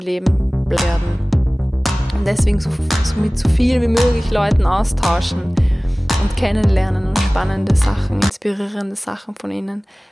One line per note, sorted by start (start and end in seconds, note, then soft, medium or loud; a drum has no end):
0.26 0.37 C2 medium
0.26 kick loud
0.40 0.50 C2 medium
0.53 0.64 C2 medium
0.66 0.77 C2 medium
0.79 0.90 G1 medium
0.79 kick medium
0.79 clap loud
0.93 1.03 G1 medium
1.06 1.17 G1 medium
1.19 1.30 G1 medium
1.33 1.43 C2 medium
1.33 kick loud
1.46 1.57 C2 medium
1.59 1.70 C2 medium
1.72 1.83 C2 medium
1.86 1.96 C2 loud
1.86 kick loud
1.86 clap loud
1.99 2.10 C2 medium
2.12 2.23 C2 medium
2.25 2.36 C2 medium
2.39 2.49 D#1 loud
2.39 kick loud
2.52 2.63 D#2 medium
2.65 2.76 D#2 medium
2.79 2.89 D#2 medium
2.92 3.03 D#1 loud
2.92 kick loud
2.92 clap loud
3.05 3.16 D#2 medium
3.18 3.29 D#2 medium
3.32 3.42 D#1 medium
3.45 3.56 D#2 loud
3.45 kick loud
3.58 3.69 D#2 medium
3.71 3.82 D#2 medium
3.85 3.95 D#2 medium
3.98 4.09 D#2 medium
3.98 kick loud
3.98 clap loud
4.11 4.22 D#2 medium
4.25 4.35 D#1 medium
4.38 4.49 D#2 medium
4.51 4.62 F1 loud
4.51 kick loud
4.64 4.75 F1 medium
4.78 4.88 F1 medium
4.91 5.02 F1 medium
5.04 5.15 F2 loud
5.04 kick loud
5.04 clap loud
5.17 5.28 F2 medium
5.31 5.41 F2 medium
5.44 5.55 F2 medium
5.57 5.68 F1 medium
5.57 kick loud
5.70 5.81 F1 medium
5.84 5.94 F1 medium
5.97 6.08 F1 medium
6.10 6.21 F1 loud
6.10 kick loud
6.10 clap loud
6.24 6.34 F1 medium
6.37 6.48 F1 medium
6.50 6.61 F1 medium
6.64 6.74 G2 loud
6.64 kick loud
6.77 6.87 G1 medium
6.90 7.01 G1 medium
7.03 7.14 G1 medium
7.17 7.27 G2 loud
7.17 kick loud
7.17 clap loud
7.30 7.41 G1 medium
7.43 7.54 G1 medium
7.56 7.67 G2 medium
7.70 7.80 G1 loud
7.70 kick loud
7.83 7.94 G1 medium
7.83 clap soft
7.96 8.07 G1 medium
8.10 8.20 G1 medium
8.23 8.30 G2 medium
8.23 kick loud
8.23 clap loud